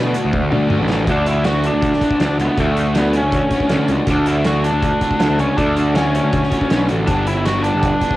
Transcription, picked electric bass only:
0.00 0.14 B2 medium
0.25 0.50 D2 medium
0.53 0.78 D2 medium
0.80 1.06 A1 medium
1.07 1.69 D2 medium
1.74 1.91 D2 medium
2.20 2.28 D2 medium
2.29 2.38 D2 medium
2.39 2.48 C#2 medium
2.58 3.19 D2 medium
3.23 3.41 D2 medium
3.70 3.78 D2 medium
3.78 3.88 D2 medium
3.89 3.98 C#2 medium
4.07 4.69 D2 loud
4.72 4.91 D2 medium
5.20 5.29 D2 medium
5.29 5.38 D2 medium
5.39 5.48 C#2 medium
5.57 6.20 D2 medium
6.24 6.41 D2 medium
6.72 6.88 B1 medium
6.91 7.07 A1 medium
7.08 7.70 G1 medium
7.75 7.92 G1 medium

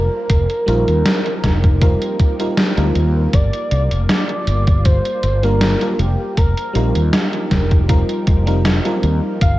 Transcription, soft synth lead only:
0.00 2.91 A#4 loud
3.34 4.06 D5 loud
4.09 4.86 D5 loud
4.85 5.44 C5 loud
5.43 6.00 A#4 loud
5.99 6.37 G4 medium
6.37 7.09 A#4 loud
9.42 9.58 F5 loud

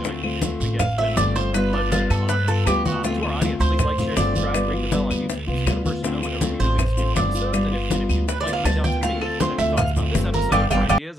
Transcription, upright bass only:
0.00 0.55 D2 medium
0.60 1.13 A1 medium
1.16 2.04 G1 medium
2.10 2.63 G2 medium
2.66 3.54 D2 medium
3.60 4.13 D2 medium
4.16 5.04 G1 medium
5.10 5.45 D2 medium
5.48 5.65 C2 medium
5.66 6.54 D2 medium
6.60 7.12 A1 medium
7.15 8.03 G1 medium
8.09 8.61 D2 medium
8.65 9.53 D2 medium
9.58 10.11 D2 medium
10.14 10.49 G1 medium
10.52 10.66 G1 loud
10.70 10.84 G1 loud
10.89 10.98 G1 loud

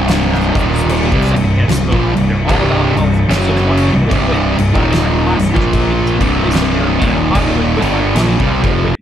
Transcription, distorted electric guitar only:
0.00 0.53 C2 medium
0.00 0.54 G2 loud
0.00 0.54 C3 loud
0.54 1.10 D#2 loud
0.54 1.10 A#2 loud
0.54 1.11 D#3 loud
1.11 1.33 C3 medium
1.11 1.34 G3 loud
1.34 1.61 C2 medium
1.34 1.62 G2 medium
1.68 1.91 C2 medium
1.68 1.92 G2 medium
1.91 2.14 A#2 loud
1.91 2.14 F3 loud
2.14 2.42 C2 medium
2.14 2.42 G2 medium
2.47 2.94 C2 loud
2.47 2.95 G2 loud
2.47 2.94 C3 loud
2.95 3.23 C2 medium
2.95 3.23 G2 medium
3.29 3.92 F#2 loud
3.29 3.93 C#3 loud
3.29 3.93 F#3 loud
3.93 4.08 C2 medium
3.93 4.08 G2 medium
4.09 4.55 C2 loud
4.09 4.56 G2 medium
4.09 4.57 C3 loud
4.56 4.73 C2 medium
4.56 4.74 G2 medium
4.74 5.37 D#2 loud
4.74 5.37 A#2 loud
4.74 5.38 D#3 loud
5.38 5.53 C2 medium
5.38 5.54 G2 medium
5.53 6.17 A#2 medium
5.53 6.18 F3 loud
5.53 6.18 A#3 loud
6.19 6.99 C2 medium
6.19 6.99 G2 loud
6.19 7.00 C3 loud
6.99 7.31 D#2 medium
6.99 7.32 A#2 loud
6.99 7.33 D#3 loud
7.33 7.80 D#2 loud
7.33 7.80 A#2 medium
7.33 7.80 D#3 loud
7.81 8.14 G2 medium
7.81 8.14 D3 loud
7.81 8.15 G3 loud
8.15 8.37 A#2 medium
8.15 8.38 F3 loud
8.38 8.61 C3 medium
8.38 8.62 G3 loud
8.62 8.95 F2 medium
8.62 8.95 C3 loud
8.62 8.95 F3 loud

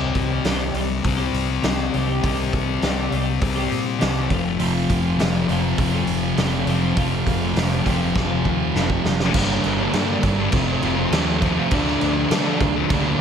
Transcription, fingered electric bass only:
0.00 0.11 C2 medium
0.15 0.40 C2 medium
0.44 0.70 C2 medium
0.74 0.99 C2 medium
1.04 1.29 C2 medium
1.33 1.59 C2 medium
1.63 1.89 C2 medium
1.94 2.19 C2 medium
2.23 2.48 C2 medium
2.53 2.78 C2 medium
2.82 3.07 C2 medium
3.12 3.37 C2 medium
3.42 3.67 C2 medium
3.71 3.97 A#2 medium
4.01 4.26 C2 medium
4.31 4.56 F1 medium
4.60 4.85 F1 medium
4.90 5.15 F1 medium
5.18 5.44 F1 medium
5.48 5.73 F1 medium
5.78 6.03 F1 medium
6.07 6.33 F1 medium
6.37 6.63 F1 medium
6.67 6.92 F1 loud
6.97 7.22 F1 medium
7.27 7.52 F1 medium
7.56 7.81 F1 medium
7.86 8.11 F1 medium
8.15 8.40 F1 medium
8.45 8.70 D#2 medium
8.74 9.00 F1 medium
9.04 9.29 F1 loud
9.34 9.57 G1 loud
9.64 9.87 G1 medium
9.93 10.16 G2 loud
10.23 10.46 G1 medium
10.52 10.75 F1 medium
10.82 11.05 F1 medium
11.11 11.57 D#2 medium
11.72 11.94 D2 medium
12.02 12.24 D2 medium
12.30 12.53 D3 medium
12.60 12.83 D2 medium
12.90 13.13 D2 medium

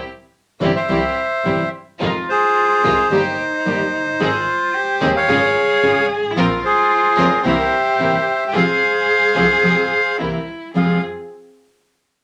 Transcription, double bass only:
0.61 0.84 G1 loud
0.88 1.12 C2 loud
1.44 1.68 G1 medium
2.00 2.24 F2 loud
2.83 3.06 C2 medium
3.10 3.34 G1 medium
3.66 3.89 G1 medium
3.92 4.19 F#1 medium
4.20 4.43 G#1 medium
5.01 5.24 D#2 medium
5.28 5.51 G#1 loud
5.82 6.05 G#1 medium
6.09 6.35 G#1 medium
6.36 6.59 A#1 loud
7.17 7.40 F1 loud
7.44 7.67 C2 loud
7.99 8.22 G1 medium
8.53 8.76 F2 medium
9.35 9.58 C2 loud
9.62 9.86 F2 loud
10.19 10.43 C2 medium
10.75 10.98 F2 medium

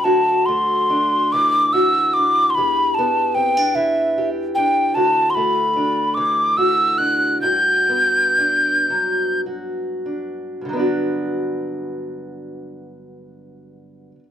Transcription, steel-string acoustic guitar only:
0.00 1.33 F#3 soft
0.00 0.13 B3 soft
0.00 0.90 D4 soft
0.05 2.57 D2 medium
0.05 1.73 F#4 soft
0.48 2.65 A3 soft
0.90 2.16 D4 soft
1.34 3.60 E3 medium
1.74 2.56 F#4 soft
2.17 3.35 D4 soft
2.57 4.95 E2 medium
2.57 4.17 G4 soft
2.99 5.04 B3 soft
3.36 3.57 C4 soft
3.57 4.56 D4 soft
3.75 5.79 E3 soft
4.18 4.96 G4 soft
4.57 5.76 D4 soft
4.95 7.42 D2 medium
4.95 6.58 F#4 soft
5.37 7.52 A3 soft
5.76 6.99 D4 soft
6.17 7.52 E3 medium
6.58 7.43 F#4 soft
7.00 8.38 D4 soft
7.43 10.60 G2 medium
7.43 9.46 F#4 soft
7.89 10.73 B3 soft
8.38 10.05 D4 soft
8.90 10.68 F#3 soft
9.46 10.79 F#4 soft
10.06 10.76 D4 soft
10.61 14.11 G2 soft
10.61 14.15 D3 soft
10.69 14.19 F#3 soft
10.73 14.23 B3 soft
10.73 14.27 D4 soft
10.79 14.29 F#4 soft

